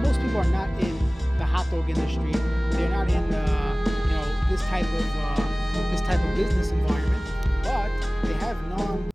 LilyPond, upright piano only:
\new Staff \with { instrumentName = "Upright piano" } { \time 4/4 \key f \minor \tempo 4 = 79 <e bes c' g'>2~ <e bes c' g'>8 <e bes c' g'>4 <e bes c' g'>8 | <f aes ees' g''>2~ <f aes ees' g''>8 r4 <f aes ees' aes'>8 | <f aes ees' g'>2~ <f aes ees' g'>8 r4 <f aes ees' aes'>8 | }